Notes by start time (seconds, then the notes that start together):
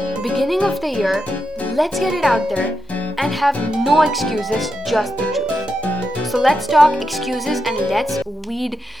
Already playing: D3 F#3 A3 C#4 F#4 C#5
0.16 C5
0.27 D3 F#3 A3 C#4 F#4 C#5
0.60 D3 F#3 A3 C#4 F#4
0.93 D3 F#3 A3 C#4 F#4 C#5
1.14 C5
1.26 D3 F#3 A3 C#4 F#4 C#5
1.58 D3 F#3 A3 C#4 F#4
1.92 F#2 C#3 E3 A#3 C#4 F#4 C#5
2.10 C5
2.23 F#2 C#3 E3 A#3 C#4 F#4 C#5
2.56 F#2 C#3 E3 A#3 C#4 F#4
2.89 B2 F#3 A3 D4 F#4
3.21 B2 F#3 A3 D4 F#4
3.54 B2 F#3 A3 D4 F#4 F#5
3.73 G5
3.86 G2 D3 F3 B3 D4 G4 A5
4.06 B5
4.18 G2 D3 F3 B3 D4 G4 G5
4.37 E5
4.52 G2 D3 F3 B3 D4 G4 F5
4.72 E5
4.85 C3 G3 B3 E4 G4 D5
5.04 G4
5.18 C3 G3 B3 E4 G4 B4
5.35 D5
5.49 C3 G3 B3 E4 G4 E5
5.68 G5
5.83 B2 F#3 A3 D#4 F#4 D#5
6.02 B4
6.15 B2 F#3 A3 D#4 F#4 A4
6.35 C#5
6.48 B2 F#3 A3 D#4 F#4 D#5
6.69 D5
6.80 E3 B3 D4 G4 C#5
7.00 E4
7.12 E3 B3 D4 G4
7.32 B4
7.46 E3 B3 D4 G4 A4
7.66 B4
7.78 A2 C#3 E3 A3 C#4 G4 C#5
8.08 A2 C#3 E3 A3 C#4 G4